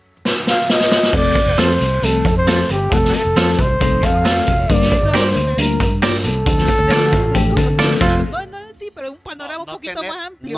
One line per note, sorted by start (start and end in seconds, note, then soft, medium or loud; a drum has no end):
0.25 snare medium
0.47 0.73 F5 medium
0.47 snare medium
0.70 1.15 D#5 medium
0.70 snare medium
0.80 snare medium
0.91 snare loud
1.03 snare medium
1.13 1.32 F1 loud
1.13 1.37 F3 medium
1.13 1.38 A3 medium
1.13 1.38 C4 medium
1.13 1.38 A4 loud
1.13 1.61 D5 loud
1.13 kick loud
1.13 crash medium
1.35 kick medium
1.35 closed hi-hat medium
1.46 1.56 F1 medium
1.57 1.76 F2 medium
1.57 1.82 F3 medium
1.57 1.82 A3 medium
1.57 1.82 C4 medium
1.57 1.72 C4 medium
1.57 1.72 F4 medium
1.57 1.83 A4 medium
1.57 1.72 A4 medium
1.57 2.06 C5 medium
1.57 snare medium
1.57 closed hi-hat medium
1.81 1.99 C2 medium
1.81 closed hi-hat medium
2.02 2.21 C2 medium
2.02 2.27 F3 medium
2.02 2.27 A3 medium
2.02 2.28 C4 medium
2.02 2.28 A4 medium
2.02 2.37 A4 medium
2.02 closed hi-hat medium
2.25 2.62 F2 medium
2.25 kick medium
2.25 closed hi-hat medium
2.37 2.72 C5 medium
2.47 2.71 F3 medium
2.47 2.72 A3 medium
2.47 2.72 C4 medium
2.47 2.61 C4 medium
2.47 2.61 F4 medium
2.47 2.72 A4 medium
2.47 2.62 A4 medium
2.47 snare loud
2.47 closed hi-hat medium
2.69 2.88 G1 medium
2.69 2.95 G4 medium
2.69 closed hi-hat medium
2.91 3.10 F1 loud
2.91 3.16 F3 medium
2.91 3.16 A3 medium
2.91 3.16 C4 medium
2.91 3.17 A4 medium
2.91 3.15 A4 medium
2.91 kick loud
2.91 closed hi-hat medium
3.04 snare soft
3.13 3.62 A4 medium
3.13 closed hi-hat medium
3.25 3.34 F1 medium
3.36 3.54 F2 medium
3.36 3.61 F3 medium
3.36 3.61 A3 medium
3.36 3.61 C4 medium
3.36 3.50 C4 medium
3.36 3.50 F4 medium
3.36 3.51 A4 medium
3.36 3.61 C5 medium
3.36 snare loud
3.36 closed hi-hat medium
3.59 3.77 C2 medium
3.59 4.07 C5 medium
3.59 kick medium
3.59 closed hi-hat medium
3.80 3.99 C2 medium
3.80 4.05 F3 medium
3.80 4.05 A3 medium
3.80 4.05 C4 medium
3.80 4.02 D#4 medium
3.80 4.05 A4 medium
3.80 4.02 C5 medium
3.80 kick medium
3.80 closed hi-hat medium
4.03 4.40 F2 medium
4.03 4.24 C4 medium
4.03 4.24 A4 medium
4.03 4.74 F5 loud
4.03 kick medium
4.03 closed hi-hat medium
4.25 4.50 F3 medium
4.25 4.67 A3 medium
4.25 4.50 A3 medium
4.25 4.39 C4 medium
4.25 4.50 C4 medium
4.25 4.67 F4 medium
4.25 4.39 F4 medium
4.25 4.50 A4 medium
4.25 4.39 A4 medium
4.25 snare loud
4.25 closed hi-hat medium
4.47 4.66 F1 medium
4.47 kick medium
4.47 closed hi-hat medium
4.70 4.88 G1 loud
4.70 4.94 G3 medium
4.70 4.94 A#3 medium
4.70 4.94 D4 medium
4.70 4.95 A#4 medium
4.70 5.18 D5 medium
4.70 kick loud
4.70 closed hi-hat medium
4.82 snare soft
4.91 kick medium
4.91 closed hi-hat medium
5.03 5.12 G1 loud
5.14 5.32 G2 medium
5.14 5.38 G3 medium
5.14 5.38 A#3 medium
5.14 5.39 D4 medium
5.14 5.27 G4 medium
5.14 5.28 A#4 medium
5.14 5.39 A#4 medium
5.14 5.59 C5 medium
5.14 5.28 D5 medium
5.14 finger snap medium
5.14 snare medium
5.14 closed hi-hat medium
5.36 5.54 D2 medium
5.36 closed hi-hat medium
5.57 5.76 D2 loud
5.57 5.82 G3 medium
5.57 5.83 A#3 medium
5.57 5.83 D4 medium
5.57 5.83 A#4 medium
5.57 5.96 A#4 medium
5.57 closed hi-hat medium
5.80 6.26 G2 medium
5.80 kick medium
5.80 closed hi-hat medium
6.02 6.27 G3 medium
6.02 6.27 A#3 medium
6.02 6.27 D4 medium
6.02 6.16 G4 medium
6.02 6.16 A#4 medium
6.02 6.27 A#4 medium
6.02 6.17 D5 medium
6.02 finger snap medium
6.02 snare loud
6.02 closed hi-hat medium
6.24 6.43 C2 medium
6.24 7.76 A4 loud
6.24 closed hi-hat medium
6.46 6.65 D2 medium
6.46 6.71 F3 medium
6.46 6.71 A3 medium
6.46 6.71 D4 medium
6.46 6.71 A4 medium
6.46 kick loud
6.46 closed hi-hat medium
6.58 snare soft
6.67 kick medium
6.67 closed hi-hat medium
6.79 6.88 D2 medium
6.90 7.14 D3 medium
6.90 7.15 F3 medium
6.90 7.15 A3 medium
6.90 7.15 D4 medium
6.90 7.04 F4 medium
6.90 7.16 A4 medium
6.90 7.05 A4 medium
6.90 7.05 D5 medium
6.90 finger snap medium
6.90 snare medium
6.90 closed hi-hat medium
7.13 7.31 A1 medium
7.13 7.34 A3 medium
7.13 7.34 F4 medium
7.13 kick medium
7.13 closed hi-hat medium
7.34 7.53 A1 medium
7.34 7.59 F3 medium
7.34 7.59 A3 medium
7.34 7.59 D4 medium
7.34 7.56 G4 medium
7.34 7.60 A4 medium
7.34 kick medium
7.34 closed hi-hat medium
7.56 7.94 D3 medium
7.56 7.99 C4 medium
7.56 7.98 A4 medium
7.56 kick medium
7.56 closed hi-hat medium
7.79 8.00 F3 medium
7.79 8.00 A3 medium
7.79 8.01 D4 medium
7.79 7.92 F4 medium
7.79 7.93 A4 medium
7.79 8.00 A4 medium
7.79 7.93 D5 medium
7.79 finger snap medium
7.79 snare medium
8.01 8.22 F1 medium
8.01 8.22 F3 medium
8.01 8.22 A3 medium
8.01 8.14 C4 medium
8.01 8.21 C4 medium
8.01 8.15 F4 medium
8.01 8.22 F4 medium
8.01 8.22 A4 medium
8.01 8.15 A4 medium
8.01 finger snap medium
8.01 kick loud
8.01 crash medium